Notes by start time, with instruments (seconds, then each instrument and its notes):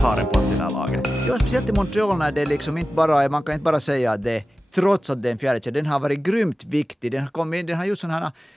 Already playing: fm electric piano C5 D#5 G5 G#5 A#5 C6
0.00 analog synth bass A#1, fm electric piano G#4 F5
0.16 fm electric piano G4 D#5, closed hi-hat
0.33 analog synth bass C2, fm electric piano G3 C4 D#4 C5, kick, closed hi-hat
0.51 closed hi-hat
0.69 closed hi-hat
0.87 analog synth bass C2, closed hi-hat
1.05 analog synth bass C2, cross-stick, closed hi-hat
1.22 closed hi-hat
1.40 analog synth bass C2, kick, closed hi-hat
1.58 closed hi-hat
1.75 kick, closed hi-hat
1.93 closed hi-hat
2.11 analog synth bass C2, fm electric piano A#5, closed hi-hat
2.28 closed hi-hat
2.46 analog synth bass C2, fm electric piano A#4 G5, cross-stick, closed hi-hat
2.64 fm electric piano G4 D#5, closed hi-hat
2.81 analog synth bass A#1, fm electric piano F3 C4 D4 A#4, kick, closed hi-hat
2.99 closed hi-hat
3.17 closed hi-hat
3.34 closed hi-hat
3.52 kick, closed hi-hat
3.69 analog synth bass A#1, closed hi-hat
3.87 analog synth bass A#1, cross-stick, closed hi-hat
4.05 closed hi-hat
4.22 analog synth bass A#1, kick, closed hi-hat
4.40 closed hi-hat
4.58 kick, closed hi-hat
4.75 closed hi-hat
4.92 analog synth bass A#1, fm electric piano F3 C4 D4 A#4, closed hi-hat
5.10 closed hi-hat
5.28 analog synth bass A#1, snare
5.63 analog synth bass G#1, fm electric piano F3 C4 D4 A#4, mid tom
5.81 floor tom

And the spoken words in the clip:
har en plats i det här laget. Ja, speciellt i Montreal när det liksom inte bara man kan inte bara säga att det trots att det är en fjärde kedja, den har varit grymt viktig. Den har, kommit in, den har gjort sådana här